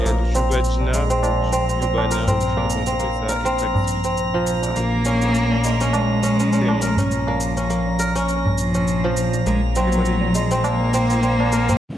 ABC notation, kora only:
X:1
M:4/4
L:1/16
Q:"Swing 16ths" 1/4=102
K:Abmix
V:1 name="Kora"
B,2 C4 A, C B, z C C C z B C- | C B, z C B, z B C4 C2 F, z2 | B,2 D4 A, D B, z D D D z B D- | D B, z D B, z B D4 D2 F, z2 |
B,2 C4 A, C B, z C C C z B C |]